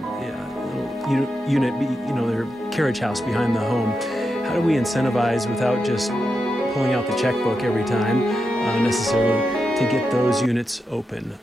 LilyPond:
<<
  \new Staff \with { instrumentName = "Violin" } { \time 3/4 \key e \lydian \tempo 4 = 121 gis'2.~ | gis'4. gis'4. | b'4 cis''4 b'4 | gis'4. gis'4. |
b'4 cis''4 b'4 | gis'4. ais'4. | cis''4 dis''4 cis''4 | }
  \new Staff \with { instrumentName = "String section" } { \time 3/4 \key e \lydian << { dis''2.~ | dis''2. | e''2.~ | e''2. |
fis''2.~ | fis''2.~ | fis''2. | } \\ { <gis gis'>2.~ | <gis gis'>2. | <gis gis'>2.~ | <gis gis'>2.~ |
<gis gis'>2.~ | <gis gis'>2. | <ais gis'>2. | } >> }
  \new Staff \with { instrumentName = "Viola" } { \time 3/4 \key e \lydian b2.~ | b2~ b8 r8 | gis'16 b'16 gis'16 b'16 gis'16 b'16 gis'16 b'16 gis'16 b'16 gis'16 b'16 | gis'16 b'16 gis'16 b'16 gis'16 b'16 gis'16 b'16 gis'16 b'16 gis'16 b'16 |
fis'16 gis'16 fis'16 gis'16 fis'16 gis'16 fis'16 gis'16 fis'16 gis'16 fis'16 gis'16 | fis'16 gis'16 fis'16 gis'16 fis'16 gis'16 fis'16 gis'16 fis'16 gis'16 fis'16 gis'16 | gis'16 fis'16 gis'16 fis'16 gis'16 fis'16 gis'16 fis'16 gis'16 fis'16 gis'16 fis'16 | }
  \new Staff \with { instrumentName = "Upright piano" } { \time 3/4 \key e \lydian << { b''2 ais''4 | ais''4 gis''4. r8 | r2. | r2. |
r2. | r2. | r2. | } \\ { gis,4 <gis dis' gis'>4 <gis dis' gis'>4 | gis,4 <gis dis' gis'>4 <gis dis' gis'>4 | e,16 gis16 gis'16 e'16 gis'16 e'16 gis'16 e'16 gis16 e'16 gis'16 e'16 | e,16 gis16 gis'16 e'16 gis'16 e'16 gis'16 e'16 gis16 e'16 gis'16 e'16 |
cis,16 gis16 gis'16 fis'16 gis'16 fis'16 gis'16 fis'16 gis16 fis'16 gis'16 fis'16 | cis,16 gis16 gis'16 fis'16 gis'16 fis'16 gis'16 fis'16 gis16 fis'16 gis'16 fis'16 | fis,16 gis16 ais'16 fis'16 gis'16 fis'16 ais'16 fis'16 gis16 fis'16 gis'16 fis'16 | } >> }
  \new Staff \with { instrumentName = "Cello" } { \time 3/4 \key e \lydian b4 dis'2 | dis'4. gis4. | b4 cis'4 b4 | gis4. gis4. |
b4 cis'4 b4 | gis4. ais4. | cis'4 dis'4 cis'4 | }
>>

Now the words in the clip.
yeah, little u- unit, you know, their carriage house behind the home. How do we incentivize without just pulling out the checkbook every time uh, necessarily to get those units open?